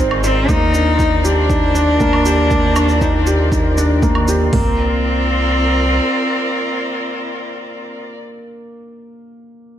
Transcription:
Already playing: analog synth bass G#1, string quartet C4 F4 A#4 D5, felt piano D#4 G#4 C5
0.00 felt piano C4
0.11 low woodblock
0.24 cello C4, felt piano C5, shaker
0.49 analog synth bass D#2, felt piano A#3, cello D#4, kick, shaker
0.74 felt piano D4, shaker
0.99 felt piano D#4, kick, shaker
1.25 cello D4, felt piano G4, shaker
1.50 felt piano D#4, kick, shaker
1.75 felt piano D4, shaker
2.00 felt piano A#3, kick, shaker
2.13 low woodblock
2.26 felt piano G4, shaker
2.51 felt piano A#3, kick, shaker
2.76 felt piano D4, low woodblock, shaker
2.89 shaker
3.01 felt piano D#4, kick, shaker
3.27 felt piano G4, shaker
3.52 felt piano D#4, kick, shaker
3.78 felt piano D4, shaker
4.02 felt piano A#3, kick, shaker
4.15 low woodblock
4.28 felt piano G4, shaker
4.53 analog synth bass C2, felt piano A#3, string quartet C4, cello C4, kick, floor tom, open hi-hat
4.61 string quartet F4
4.68 string quartet A#4
4.75 string quartet D5

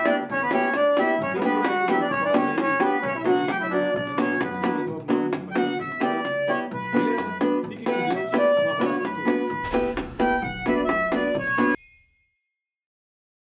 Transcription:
Already playing: upright bass B1
0.05 nylon-string guitar G3 B3 E4 G4, trumpet D4, accordion D5, davul high
0.29 upright bass E2, trumpet C#4, accordion C#5, davul low
0.42 trumpet B3, accordion B4
0.51 nylon-string guitar G3 B3 E4 G4, trumpet C#4, accordion C#5, davul high
0.63 davul high
0.74 upright bass B1, trumpet D4, accordion D5, davul high
0.97 nylon-string guitar G3 B3 E4 G4, trumpet E4, accordion E5, davul high
1.09 davul high
1.18 upright bass G2, trumpet C#4, accordion C#5, davul low
1.32 trumpet B3, accordion B4, davul high
1.37 trumpet B3, accordion A#4 B4
1.42 nylon-string guitar G3 B3 D4 G4, trumpet B3, accordion B4, davul high
1.54 davul high
1.65 upright bass D2, trumpet F#4, accordion F#5, davul high
1.77 davul high
1.88 nylon-string guitar G3 B3 D4 G4, trumpet E4, accordion E5, davul high
2.01 trumpet D4, accordion D5
2.11 upright bass G2, trumpet C#4, accordion C#5, davul low
2.24 trumpet D4, accordion D5, davul high
2.33 nylon-string guitar G3 B3 D4 G4, accordion C#5, davul high
2.37 trumpet C#4
2.58 upright bass F#2, trumpet C#4, davul high
2.62 accordion C#5
2.70 davul high
2.79 nylon-string guitar G3 B3 D4 G4, trumpet B3, accordion B4, davul high
3.02 upright bass B1, trumpet C#4, davul low
3.06 accordion C#5
3.16 trumpet E4, accordion E5
3.24 nylon-string guitar F#3 B3 D4 F#4, trumpet F#4, davul high
3.29 accordion F#5
3.38 davul high
3.48 upright bass F#2, trumpet G4, accordion G5, davul high
3.60 trumpet E4, accordion E5, davul high
3.70 nylon-string guitar F#3 B3 D4 F#4, trumpet D4, accordion D5
3.94 upright bass B1, trumpet D4, accordion D5, davul low
4.07 davul high
4.17 nylon-string guitar F#3 B3 D4 F#4, trumpet C#4, accordion C#5, davul high
4.31 davul high
4.41 upright bass F#2, trumpet B3, accordion B4, davul high
4.54 davul high
4.62 nylon-string guitar F#3 B3 D4 F#4, davul high
4.75 davul high
4.86 upright bass B1, davul low
5.00 davul high
5.08 nylon-string guitar F#3 B3 D4 F#4, davul high
5.23 davul high
5.33 upright bass F#2, davul high
5.51 nylon-string guitar F#3, accordion G5
5.55 nylon-string guitar B3 D4 F#4, accordion F#5, davul high
5.79 upright bass E2, accordion E5, davul low
5.92 davul high
6.00 nylon-string guitar G3 B3 E4 G4, accordion D5, davul high
6.15 davul high
6.25 upright bass C#2, davul high
6.47 nylon-string guitar G3 B3 E4 G4, accordion C#5
6.71 upright bass B1, accordion B4, davul low
6.85 davul high
6.93 nylon-string guitar B3 D4 F#4 B4, davul high
7.08 davul high
7.17 upright bass F#2, davul high
7.40 nylon-string guitar B3 D4 F#4 B4, davul high
7.63 upright bass E2, davul low
7.76 davul high
7.86 nylon-string guitar B3 E4 G4 B4, davul high
7.92 accordion F#5
8.00 davul high
8.10 upright bass B1, davul high
8.16 accordion E5
8.30 nylon-string guitar B3 E4 G4 B4, accordion E5
8.34 accordion D5, davul high
8.47 davul high
8.56 upright bass B1, davul low
8.70 davul high
8.79 nylon-string guitar B3 D4 F#4 B4, davul high
8.84 accordion C#5
8.94 accordion C#5, davul high
9.03 upright bass F#2, accordion B4, davul high
9.25 nylon-string guitar B3 D4 F#4 B4, davul high
9.50 upright bass E2, davul low
9.64 davul high
9.72 nylon-string guitar B3 E4 G4 B4, davul high
9.87 davul high
9.97 upright bass B1, davul high
10.19 nylon-string guitar B3 E4 G4 B4, accordion G5, davul high
10.42 upright bass B1, accordion F#5, davul low
10.66 nylon-string guitar B3 D4 F#4 B4, accordion E5, davul high
10.75 accordion D5, davul high
10.85 upright bass F#2, accordion E5
10.89 davul high
11.12 nylon-string guitar B3 D4 F#4 B4, accordion D5, davul high
11.35 upright bass B1, accordion C#5, davul low
11.47 davul high
11.57 nylon-string guitar B3 D4 F#4 B4, davul high
11.72 davul high

